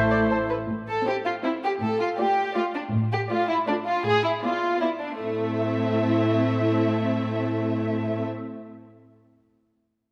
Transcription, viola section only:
Already playing: E4
1.06 C4 E4
1.44 C4 E4
2.19 A3 F4
2.57 A3 F4
3.31 A3 F4
3.69 A3 F4
4.43 B3 E4
4.82 B3 E4
5.21 C4 E4

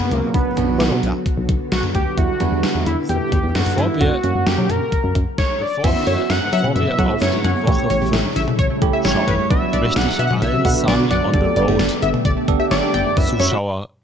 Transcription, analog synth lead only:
Already playing: B3
0.12 A#3
0.34 B3
1.72 F#4
1.95 G4
2.18 F#4
2.87 E4
3.09 G4
3.55 F#4
3.78 E4
4.01 F#4
4.47 G4
4.70 A#4
5.38 C#5
5.61 D5
5.84 E5
6.30 F#5
6.60 F#5
6.75 E5
7.21 C#5
7.44 C#5
9.05 C#5
9.50 E5
9.96 F#5
10.27 F#5
10.42 E5
10.87 D5
11.11 D5
11.33 D5
12.71 D5
13.17 E5

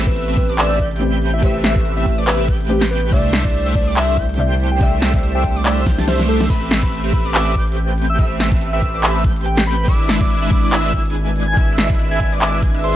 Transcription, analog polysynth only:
0.07 A3 C4 G4 B4 E5
0.28 A3 C4 G4 B4 E5
0.49 A3 C4 G4 B4 D5
0.58 A3 C4 G4 B4 E5
0.79 A3 G4
1.43 A3 C4 G4 B4 E5
1.76 A3 C4 G4 B4 E5
1.97 A3 C4 G4 B4 E5
2.18 A3 C4 G4 B4 D5
2.27 A3 C4 G4 B4 E5
2.48 A3 C4 G4 B4 G5
3.12 A3 D4 G4 C5 E5
3.45 A3 D4 G4 C5 E5
3.66 A3 D4 G4 C5 E5
3.87 A3 D4 G4 C5 D5
3.96 A3 D4 G4 C5 E5
4.17 A3 D4 G4 C5 G5
4.81 A3 D4 G4 C5 E5
5.14 A3 D4 G4 C5 E5
5.35 A3 D4 G4 C5 E5
5.56 A3 D4 G4 C5 D5
5.65 A3 D4 G4 C5 E5
5.98 A3 D4 G4 C5 A5
6.08 A3 D4 G4 C5 E5
6.40 A3 D4 G4 C5 E5
6.50 A3 C4 G4 B4 E5
6.83 A3 C4 G4 B4 E5
7.04 A3 C4 G4 B4 E5
7.25 A3 C4 G4 B4 D5
7.34 A3 C4 G4 B4 E5
7.56 G4
8.19 A3 C4 G4 B4 E5
8.52 A3 C4 G4 B4 E5
8.73 A3 C4 G4 B4 E5
8.94 A3 C4 G4 B4 D5
9.03 A3 C4 G4 B4 E5
9.24 A3 G4
9.88 G#3 D4 E4 B4 E5
10.21 G#3 E4 B4 E5
10.42 G#3 D4 E4 B4 E5
10.63 G#3 D4 E4 B4 D5
10.73 G#3 D4 E4 B4 E5
10.94 G#3 D4 E4 B4 G#5
11.57 G#3 D4 E4 B4 E5
11.90 G#3 E4 B4 E5
12.11 G#3 D4 E4 B4 E5
12.32 G#3 D4 E4 B4 D5
12.41 G#3 D4 E4 B4 E5
12.62 G#3 D4 E4 B4 G#5
12.74 G#3 D4 E4 B4 E5
12.84 G#3 D4 E4 B4 E5

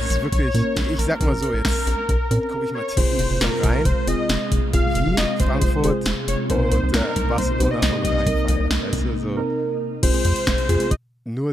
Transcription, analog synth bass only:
0.10 A#1
0.32 A#1
0.54 A#2
0.77 A#1
0.99 A#1
1.21 A#1
1.32 A#1
1.54 A#1
1.65 A#1
1.87 A#1
2.09 A#1
2.31 A#2
2.97 F1
3.19 F1
3.30 F1
3.41 F1
3.63 F1
3.85 F1
4.07 F1
4.29 F1
4.51 F1
4.74 F1
4.96 F1
5.06 F1
5.18 F1
5.40 F1
5.62 F1
5.84 F1
6.06 F1
6.28 F1
6.50 C2
6.72 C2
6.83 C2
6.94 C2
7.16 C2
7.38 C2
7.60 C2
7.82 C2
8.05 C2
8.27 C2
8.49 C2
8.60 C2
8.71 C2
8.93 C2
10.03 F1
10.25 F2
10.47 F1
10.69 F2
10.91 F1

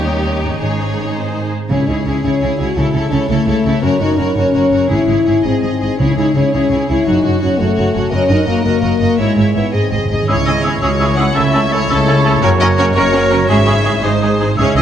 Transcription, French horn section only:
Already playing: G3 C#4
0.60 D#3 C#4
1.16 C4
1.71 C#4
1.88 D#4
2.07 C#4
2.24 C#4
2.58 F#4
2.77 E4
3.11 C#4
3.29 A3
3.82 C#4
4.01 D#4
4.19 C#4
4.36 C#4
4.90 E4
5.45 C4
5.99 C#4
6.17 D#4
6.36 C#4
6.55 C#4
6.89 E4
7.07 D#4
7.41 C#4
7.59 A3
8.13 C#4
8.31 D#4
8.48 A#3
8.65 A#3
9.19 G#3
9.55 B3
9.73 C4
10.29 C#4 E4
10.81 C#4 E4
11.35 C#4 E4
11.89 C#4 E4
12.43 C#4 F#4
12.96 C#4 F#4
13.49 C#4 G#4
14.02 G#3 G#4
14.58 C#4 G#4

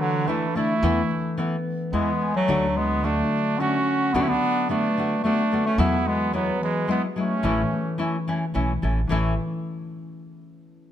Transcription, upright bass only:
0.83 E2
1.93 E2
2.49 D2
4.14 D2
5.78 E2
7.43 A1
8.55 B1
8.83 A1
9.09 A1

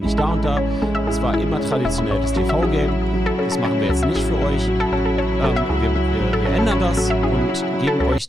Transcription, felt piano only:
Already playing: G#3 C#4 E4
0.05 G#3
0.56 C#4
0.82 G#3
1.07 E4
1.33 G#4
1.59 C#4
2.11 C#4
2.36 F#3
2.62 E4
2.87 F#3
3.13 F#3
3.38 C#4
3.64 C#4
3.89 F#3
4.15 E4
4.41 F#3
4.67 F#3
4.92 C#4
5.18 C#4
5.44 F#3
5.70 E4
5.96 F#3
6.21 F#3
6.46 C#4
6.72 C#4
6.97 F#3
7.23 E4
7.49 F#3
7.74 F#3
7.99 C#4

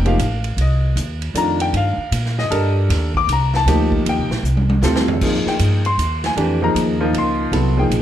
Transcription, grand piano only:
0.05 F3 A#3 D#4 G4 F5
0.61 D#5
1.34 D#3 A3 D4 F4 A#5
1.61 G5
1.77 F5
2.39 D#5
2.51 D4 G4 A4 A#4
3.17 D6
3.33 A#5
3.56 A5
3.67 F3 A#3 D#4 G4
4.09 G5
4.83 G3 C4 F4 A4
5.22 F3 A#3 D#4 G#4
5.48 G5
5.86 C6
6.26 G#5
6.36 E3 A3 D4 G4
6.62 F3 A#3 D#4 G#4 A#5
7.00 F3 A#3 D#4 F4
7.18 C6
7.52 F#3 B3 E4 A4
7.77 F3 A#3 D#4 G#4 G5

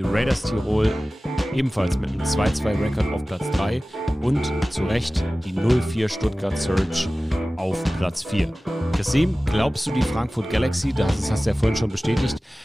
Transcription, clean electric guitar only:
0.03 G3 D4 F4 B4
0.17 G3 D4 F4 B4
0.30 muted clean electric guitar stroke
0.44 G3 D4 F4 B4
0.57 muted clean electric guitar stroke
0.70 muted clean electric guitar stroke
0.83 F3 C4 E4 A4
0.97 muted clean electric guitar stroke
1.10 muted clean electric guitar stroke
1.24 F3 C4 E4 A4
1.37 F3 C4 E4 B4
1.51 muted clean electric guitar stroke
1.65 muted clean electric guitar stroke
1.78 F3 C4 E4 A4
1.92 muted clean electric guitar stroke
2.05 muted clean electric guitar stroke
2.19 F3 C4 E4 A4
2.33 F3 C4 E4 A4
2.46 muted clean electric guitar stroke
2.60 F3 C4 E4 A4
2.73 F3 C4 E4 A4
2.87 muted clean electric guitar stroke
2.99 F3 C4 E4 A4
3.13 muted clean electric guitar stroke
3.26 muted clean electric guitar stroke
3.40 F3 C4 E4 A4
3.54 F3 C4 E4 B4
3.67 muted clean electric guitar stroke
3.80 muted clean electric guitar stroke
3.93 F3 C4 E4 A4
4.08 muted clean electric guitar stroke
4.21 muted clean electric guitar stroke
4.35 F3 C4 E4 A4
4.49 F3 C4 E4 A4
4.75 F3 C4 E4 A4
4.89 muted clean electric guitar stroke
5.03 muted clean electric guitar stroke
5.16 G3 D4 E4 B4
5.29 muted clean electric guitar stroke
5.43 muted clean electric guitar stroke
5.56 G3 D4 E4 B4
5.69 G3 D4 E4 D5
5.83 muted clean electric guitar stroke
5.96 muted clean electric guitar stroke
6.10 G3 D4 E4 B4
6.24 muted clean electric guitar stroke
6.38 muted clean electric guitar stroke
6.50 G3 D4 E4 B4
6.64 G3 D4 E4 B4
6.77 muted clean electric guitar stroke
6.90 G3 D4 E4 B4
7.04 muted clean electric guitar stroke
7.18 muted clean electric guitar stroke
7.31 G3 D4 E4 B4
7.45 muted clean electric guitar stroke
7.59 muted clean electric guitar stroke
7.71 G3 D4 E4 B4
7.85 G3 D4 E4 D5
7.99 muted clean electric guitar stroke
8.12 muted clean electric guitar stroke
8.25 G3 D4 E4 B4
8.40 muted clean electric guitar stroke
8.52 muted clean electric guitar stroke
8.65 G3 D4 E4 B4
8.79 G3 D4 E4 B4
8.92 muted clean electric guitar stroke
9.06 G3 D4 E4 B4
9.20 muted clean electric guitar stroke
9.34 muted clean electric guitar stroke
9.46 F3 C4 E4 A4
9.60 muted clean electric guitar stroke
9.74 muted clean electric guitar stroke
9.87 F3 C4 E4 A4
10.01 F3 C4 E4 B4
10.14 muted clean electric guitar stroke
10.27 muted clean electric guitar stroke
10.41 F3 C4 E4 A4
10.54 F3 C4 E4 A4
10.68 muted clean electric guitar stroke
10.82 muted clean electric guitar stroke
10.96 F3 C4 E4 A4
11.09 muted clean electric guitar stroke
11.23 F3 C4 E4 A4
11.36 muted clean electric guitar stroke
11.50 muted clean electric guitar stroke
11.63 F3 C4 E4 A4
11.77 muted clean electric guitar stroke
11.90 muted clean electric guitar stroke
12.03 F3 C4 E4 A4
12.17 F3 C4 E4 B4
12.31 muted clean electric guitar stroke

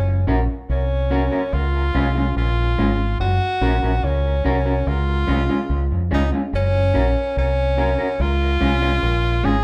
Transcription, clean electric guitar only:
0.27 C#4 F#4 A#4
1.11 C#4 F#4 A#4
1.31 C#4 F#4 A#4
1.94 G#3 C#4 F4
2.15 G#3 C#4 F4
2.78 G#3 C#4 F4
3.61 C#4 F#4 A#4
3.83 C#4 F#4 A#4
4.44 C#4 F#4 A#4
4.65 C#4 F#4 A#4
5.27 G#3 C#4 F4
5.49 G#3 C#4 F4
6.11 G#3 C#4 F4
6.32 G#3 C#4 F4
6.94 C#4 F#4 A#4
7.77 C#4 F#4 A#4
7.98 C#4 F#4 A#4
8.60 G#3 C#4 F4
8.82 G#3 C#4 F4
9.43 G#3 C#4 F4

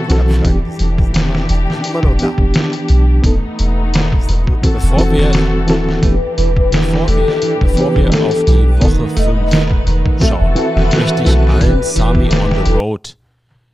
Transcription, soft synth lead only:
6.04 B4
6.58 B4
7.08 A4
7.62 B4
8.14 A4
9.18 D#5
10.22 E5
11.62 B4
12.16 B4
12.67 A4

